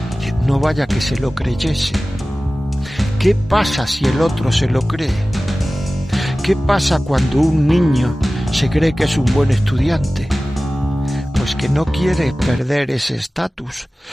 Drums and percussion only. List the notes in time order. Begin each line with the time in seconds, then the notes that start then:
0.12 closed hi-hat
0.37 kick
0.63 closed hi-hat
0.90 kick, snare
1.15 closed hi-hat
1.41 kick
1.67 closed hi-hat
1.94 kick, snare
2.19 closed hi-hat
2.46 kick
2.73 closed hi-hat
2.99 kick, snare
3.24 closed hi-hat
3.51 kick
3.78 closed hi-hat
4.04 kick, snare
4.29 closed hi-hat
4.56 kick
4.81 closed hi-hat
5.08 kick, snare
5.33 snare, closed hi-hat
5.48 snare
5.60 kick, crash
5.86 open hi-hat
6.12 kick, snare
6.39 open hi-hat
6.64 kick
6.90 open hi-hat
7.17 kick, snare
7.43 open hi-hat
7.69 kick
7.96 open hi-hat
8.21 kick, snare
8.48 open hi-hat
8.74 kick
9.01 open hi-hat
9.26 kick, snare
9.52 snare, open hi-hat
9.78 kick
10.04 open hi-hat
10.30 kick, snare
10.56 open hi-hat
10.83 kick
11.08 open hi-hat
11.35 kick, snare
11.61 snare, open hi-hat
11.87 kick
12.13 open hi-hat
12.40 kick, snare